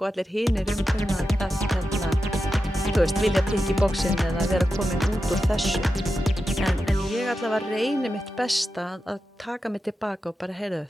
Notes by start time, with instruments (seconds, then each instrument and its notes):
0.47 acid bass G3, synth drone G3, string section D4, kick, closed hi-hat
0.57 analog synth bass G1, cross-stick, closed hi-hat
0.67 analog synth bass G1, acid bass G#3, open hi-hat
0.78 analog synth bass G1, acid bass G3, closed hi-hat
0.88 kick, clap, closed hi-hat
0.94 string section G5
0.99 analog synth bass G1, acid bass G#3, string section G4, closed hi-hat
1.09 analog synth bass G1, acid bass G3, open hi-hat
1.19 analog synth bass F1, cross-stick, closed hi-hat
1.30 acid bass G#3, kick, closed hi-hat
1.40 analog synth bass G1, acid bass G3, closed hi-hat
1.50 analog synth bass G1, open hi-hat
1.61 analog synth bass G1, acid bass G#3, closed hi-hat
1.71 acid bass G3, kick, cross-stick, clap, closed hi-hat
1.81 analog synth bass G1, closed hi-hat
1.92 analog synth bass G1, acid bass G#3, open hi-hat
2.02 analog synth bass G1, acid bass G3, closed hi-hat
2.12 kick, closed hi-hat
2.23 analog synth bass G1, acid bass G#3, closed hi-hat
2.33 analog synth bass G1, acid bass G3, cross-stick, open hi-hat
2.43 analog synth bass G1, closed hi-hat
2.54 acid bass G#3, kick, clap, closed hi-hat
2.64 analog synth bass G1, acid bass G3, closed hi-hat
2.74 analog synth bass G1, open hi-hat
2.85 analog synth bass G1, acid bass G#3, cross-stick, closed hi-hat
2.95 acid bass G3, kick, closed hi-hat
3.05 analog synth bass G1, closed hi-hat
3.16 analog synth bass G1, acid bass G#3, open hi-hat
3.26 analog synth bass G1, acid bass G3, closed hi-hat
3.36 kick, clap, closed hi-hat
3.47 analog synth bass F1, acid bass G#3, cross-stick, closed hi-hat
3.57 analog synth bass F1, acid bass G3, open hi-hat
3.67 analog synth bass F1, closed hi-hat
3.78 acid bass G3, string section C4, kick, closed hi-hat
3.88 analog synth bass F1, acid bass F3, closed hi-hat
3.99 analog synth bass F1, cross-stick, open hi-hat
4.03 string section F4
4.09 analog synth bass F1, acid bass G3, closed hi-hat
4.19 acid bass F3, kick, clap, closed hi-hat
4.30 analog synth bass F1, closed hi-hat
4.40 analog synth bass F1, acid bass G3, open hi-hat
4.50 analog synth bass C2, acid bass F3, closed hi-hat
4.61 kick, cross-stick, closed hi-hat
4.67 analog synth bass F1, acid bass G3, string section F5, closed hi-hat
4.81 analog synth bass F1, acid bass F3, open hi-hat
4.92 analog synth bass F1, closed hi-hat
5.02 acid bass G3, kick, clap, closed hi-hat
5.12 analog synth bass F1, acid bass F3, cross-stick, closed hi-hat
5.23 analog synth bass F1, open hi-hat
5.33 analog synth bass F1, acid bass G3, closed hi-hat
5.43 acid bass F3, kick, closed hi-hat
5.54 analog synth bass F1, closed hi-hat
5.64 analog synth bass F1, acid bass G3, open hi-hat
5.74 analog synth bass F1, acid bass F3, cross-stick, closed hi-hat
5.85 kick, clap, closed hi-hat
5.95 analog synth bass F1, acid bass G3, closed hi-hat
6.05 analog synth bass F1, acid bass F3, open hi-hat
6.16 analog synth bass F1, closed hi-hat
6.26 acid bass G3, kick, cross-stick, closed hi-hat
6.36 analog synth bass F1, acid bass F3, closed hi-hat
6.47 analog synth bass F1, acid bass G3, open hi-hat
6.57 analog synth bass F1, acid bass G3, closed hi-hat
6.67 acid bass G4, kick, clap, closed hi-hat
6.78 analog synth bass F2, closed hi-hat
6.88 analog synth bass G1, acid bass G3, string section D4, kick, crash
6.94 string section G4
7.21 string section G5